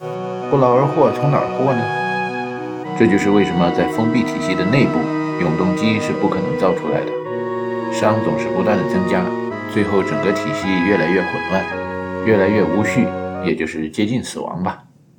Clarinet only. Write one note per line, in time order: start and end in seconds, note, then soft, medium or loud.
0.00 0.14 D#3 medium
0.12 0.42 F#3 medium
0.42 0.74 B3 medium
0.73 1.06 D#4 medium
1.05 1.38 B3 medium
1.37 1.70 F#3 medium
1.69 2.01 D#3 medium
2.00 2.31 F#3 medium
2.29 2.59 B3 medium
2.58 2.84 D#4 medium
2.85 3.15 F#3 medium
3.13 3.41 B3 medium
3.40 3.69 D#4 medium
3.67 3.96 F#4 medium
3.94 4.23 D#4 medium
4.21 4.50 B3 medium
4.48 4.77 F#3 medium
4.76 5.03 B3 medium
5.03 5.32 D#4 medium
5.31 5.60 F#4 medium
5.58 5.88 D#4 medium
5.87 6.16 B3 medium
6.14 6.44 F#3 medium
6.43 6.72 B3 medium
6.71 6.99 D#4 medium
6.98 7.24 F#4 medium
7.25 7.82 F#4 medium
7.81 8.39 E4 medium
8.37 9.53 F#4 medium
9.52 9.91 G#4 medium
10.07 11.73 G#4 medium
11.72 12.79 A#4 medium
12.80 13.49 A#4 medium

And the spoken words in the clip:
不劳而获从哪儿获呢？这就是为什么在封闭体系的内部，永动机是不可能造出来的。熵总是不断的增加，最后整个体系越来越混乱，越来越无序，也就是接近死亡吧。